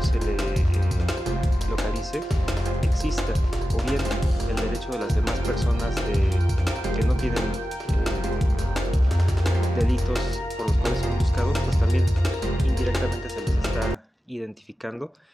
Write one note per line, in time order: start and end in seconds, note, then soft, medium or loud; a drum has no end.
0.00 0.55 F1 loud
0.00 1.24 G#3 medium
0.00 1.24 F4 medium
0.00 13.95 F4 medium
0.00 1.24 G4 medium
0.00 1.24 C5 medium
0.00 4.18 C5 medium
0.00 kick loud
0.00 closed hi-hat medium
0.04 closed hi-hat medium
0.13 tambourine soft
0.21 cross-stick soft
0.21 snare medium
0.21 closed hi-hat medium
0.21 tambourine medium
0.39 snare loud
0.39 closed hi-hat medium
0.48 tambourine soft
0.56 1.07 F2 loud
0.56 kick loud
0.56 closed hi-hat medium
0.56 tambourine medium
0.65 snare medium
0.74 closed hi-hat medium
0.82 tambourine soft
0.91 kick medium
0.91 closed hi-hat medium
0.91 tambourine medium
1.00 snare soft
1.09 snare loud
1.09 closed hi-hat medium
1.09 open hi-hat medium
1.17 cross-stick soft
1.17 snare soft
1.17 tambourine soft
1.26 1.42 F1 loud
1.26 2.63 G#3 medium
1.26 2.63 F4 medium
1.26 2.63 G4 medium
1.26 2.63 C5 medium
1.26 cross-stick soft
1.26 snare medium
1.26 closed hi-hat medium
1.26 tambourine medium
1.43 1.94 F1 loud
1.43 kick loud
1.43 closed hi-hat medium
1.52 closed hi-hat soft
1.52 tambourine soft
1.61 cross-stick soft
1.61 snare soft
1.61 closed hi-hat medium
1.61 tambourine medium
1.78 snare loud
1.78 closed hi-hat loud
1.78 closed hi-hat medium
1.96 closed hi-hat medium
1.96 tambourine medium
2.13 closed hi-hat loud
2.13 closed hi-hat medium
2.22 snare medium
2.22 tambourine soft
2.31 2.82 F1 loud
2.31 kick loud
2.31 snare loud
2.31 closed hi-hat medium
2.31 open hi-hat medium
2.31 tambourine medium
2.39 snare soft
2.48 snare loud
2.48 snare medium
2.48 closed hi-hat loud
2.48 closed hi-hat medium
2.57 snare loud
2.57 open hi-hat medium
2.57 tambourine soft
2.65 4.03 G#3 medium
2.65 4.03 F4 medium
2.65 4.03 G4 medium
2.65 4.03 C5 medium
2.65 closed hi-hat medium
2.65 tambourine medium
2.74 closed hi-hat soft
2.83 3.34 F1 loud
2.83 kick loud
2.83 snare soft
2.83 closed hi-hat loud
2.83 closed hi-hat medium
2.92 closed hi-hat medium
2.92 tambourine soft
3.00 cross-stick soft
3.00 closed hi-hat medium
3.00 closed hi-hat soft
3.00 tambourine medium
3.09 snare soft
3.09 closed hi-hat medium
3.18 snare loud
3.18 closed hi-hat loud
3.18 closed hi-hat medium
3.27 tambourine soft
3.35 3.86 F1 loud
3.35 kick loud
3.35 closed hi-hat medium
3.35 tambourine medium
3.44 snare medium
3.53 snare loud
3.53 closed hi-hat loud
3.53 closed hi-hat medium
3.61 cross-stick soft
3.61 tambourine soft
3.70 kick medium
3.70 closed hi-hat medium
3.70 tambourine medium
3.79 snare soft
3.79 snare loud
3.79 closed hi-hat medium
3.88 4.21 F1 medium
3.88 snare medium
3.88 closed hi-hat medium
3.96 snare medium
3.96 closed hi-hat soft
3.96 tambourine soft
4.05 5.42 G#3 medium
4.05 5.42 F4 medium
4.05 5.43 G4 medium
4.05 5.42 C5 medium
4.05 snare soft
4.05 closed hi-hat medium
4.05 tambourine medium
4.11 snare loud
4.22 4.73 F1 loud
4.22 13.95 A#4 medium
4.22 9.78 G5 medium
4.22 kick loud
4.22 closed hi-hat medium
4.22 crash medium
4.31 closed hi-hat soft
4.31 tambourine soft
4.40 cross-stick soft
4.40 snare soft
4.40 closed hi-hat medium
4.40 tambourine medium
4.57 snare loud
4.57 closed hi-hat loud
4.57 closed hi-hat medium
4.75 closed hi-hat medium
4.75 tambourine medium
4.92 closed hi-hat loud
4.92 closed hi-hat medium
5.01 snare medium
5.01 tambourine soft
5.10 5.61 F1 loud
5.10 kick loud
5.10 closed hi-hat medium
5.10 tambourine medium
5.27 snare loud
5.27 closed hi-hat loud
5.27 closed hi-hat medium
5.36 tambourine soft
5.45 6.82 G#3 medium
5.45 6.82 F4 medium
5.45 6.82 G4 medium
5.45 6.82 C5 loud
5.45 closed hi-hat medium
5.45 tambourine medium
5.53 closed hi-hat soft
5.62 6.13 F1 loud
5.62 kick loud
5.62 closed hi-hat medium
5.71 tambourine soft
5.79 cross-stick soft
5.79 snare medium
5.79 closed hi-hat medium
5.79 tambourine medium
5.97 snare loud
5.97 closed hi-hat medium
6.06 tambourine soft
6.14 6.65 F2 loud
6.14 kick loud
6.14 closed hi-hat medium
6.14 tambourine medium
6.23 snare medium
6.32 closed hi-hat loud
6.32 closed hi-hat medium
6.41 tambourine soft
6.49 kick medium
6.49 closed hi-hat medium
6.49 tambourine medium
6.58 snare soft
6.67 snare loud
6.67 closed hi-hat loud
6.67 open hi-hat medium
6.75 cross-stick soft
6.75 snare soft
6.75 tambourine soft
6.84 7.00 F1 loud
6.84 8.22 G#3 medium
6.84 8.22 F4 medium
6.84 8.22 G4 medium
6.84 8.22 C5 medium
6.84 cross-stick soft
6.84 snare medium
6.84 closed hi-hat medium
6.84 tambourine medium
7.02 7.53 F1 loud
7.02 kick loud
7.02 closed hi-hat medium
7.10 closed hi-hat soft
7.10 tambourine soft
7.19 cross-stick soft
7.19 snare soft
7.19 closed hi-hat medium
7.19 tambourine medium
7.36 snare loud
7.36 closed hi-hat medium
7.54 closed hi-hat medium
7.54 tambourine medium
7.71 closed hi-hat medium
7.80 snare medium
7.80 tambourine soft
7.89 8.40 F1 loud
7.89 kick loud
7.89 closed hi-hat medium
7.89 tambourine medium
8.06 snare loud
8.06 closed hi-hat medium
8.15 tambourine soft
8.24 9.53 G#3 medium
8.24 9.53 F4 medium
8.24 9.53 G4 medium
8.24 9.53 C5 medium
8.24 closed hi-hat medium
8.24 tambourine medium
8.33 closed hi-hat soft
8.41 8.92 F1 loud
8.41 kick loud
8.41 closed hi-hat medium
8.50 tambourine soft
8.59 cross-stick soft
8.59 snare medium
8.59 closed hi-hat medium
8.59 tambourine medium
8.76 snare loud
8.76 closed hi-hat medium
8.85 tambourine soft
8.93 9.10 C2 medium
8.93 kick loud
8.93 closed hi-hat medium
8.93 tambourine medium
9.02 snare medium
9.11 9.79 F2 loud
9.11 snare loud
9.11 closed hi-hat medium
9.20 snare loud
9.20 closed hi-hat medium
9.20 tambourine soft
9.28 kick medium
9.28 snare loud
9.28 closed hi-hat medium
9.28 tambourine medium
9.37 snare soft
9.37 snare loud
9.37 closed hi-hat medium
9.46 snare loud
9.46 closed hi-hat medium
9.46 open hi-hat medium
9.54 9.63 G#3 medium
9.54 9.63 F4 medium
9.54 9.63 G4 medium
9.54 9.63 C5 loud
9.54 cross-stick soft
9.54 snare soft
9.54 tambourine soft
9.63 cross-stick soft
9.63 snare medium
9.63 closed hi-hat medium
9.63 tambourine medium
9.81 10.32 F1 loud
9.81 13.95 A#5 medium
9.81 kick loud
9.81 closed hi-hat medium
9.89 closed hi-hat soft
9.89 tambourine soft
9.98 cross-stick soft
9.98 snare soft
9.98 closed hi-hat medium
9.98 tambourine medium
10.16 snare loud
10.16 closed hi-hat medium
10.33 closed hi-hat medium
10.33 tambourine medium
10.50 closed hi-hat medium
10.50 closed hi-hat loud
10.59 snare medium
10.59 tambourine soft
10.68 11.19 F1 loud
10.68 kick loud
10.68 closed hi-hat medium
10.68 tambourine medium
10.85 snare loud
10.85 closed hi-hat medium
10.94 tambourine soft
11.03 12.40 G#3 medium
11.03 12.40 F4 medium
11.03 12.40 G4 medium
11.03 12.40 C5 medium
11.03 closed hi-hat medium
11.03 tambourine medium
11.12 closed hi-hat soft
11.20 11.71 F1 loud
11.20 kick loud
11.20 closed hi-hat medium
11.29 tambourine soft
11.38 cross-stick soft
11.38 snare medium
11.38 closed hi-hat medium
11.38 tambourine medium
11.55 snare loud
11.55 closed hi-hat medium
11.64 tambourine soft
11.72 12.23 F2 medium
11.72 kick loud
11.72 closed hi-hat medium
11.72 tambourine medium
11.81 snare medium
11.90 closed hi-hat medium
11.99 tambourine soft
12.07 kick medium
12.07 closed hi-hat medium
12.07 tambourine medium
12.16 snare soft
12.25 snare loud
12.25 closed hi-hat medium
12.25 open hi-hat medium
12.34 cross-stick soft
12.34 snare soft
12.34 tambourine soft
12.42 12.58 F1 loud
12.42 13.80 G#3 medium
12.42 13.80 F4 medium
12.42 13.80 G4 medium
12.42 13.80 C5 medium
12.42 cross-stick soft
12.42 snare medium
12.42 closed hi-hat medium
12.42 tambourine medium
12.60 13.11 F1 loud
12.60 kick loud
12.60 closed hi-hat medium
12.68 closed hi-hat soft
12.68 tambourine soft
12.77 cross-stick soft
12.77 snare soft
12.77 closed hi-hat medium
12.77 tambourine medium
12.95 snare loud
12.95 closed hi-hat medium
13.12 closed hi-hat medium
13.12 tambourine medium
13.29 closed hi-hat medium
13.38 snare medium
13.38 tambourine soft
13.47 13.95 F1 loud
13.47 kick loud
13.47 closed hi-hat medium
13.47 tambourine medium
13.64 snare loud
13.64 closed hi-hat loud
13.64 closed hi-hat medium
13.73 tambourine soft
13.82 13.95 G#3 medium
13.82 13.95 F4 medium
13.82 13.95 G4 medium
13.82 13.95 C5 medium
13.82 snare loud
13.82 closed hi-hat medium
13.82 tambourine medium
13.91 closed hi-hat soft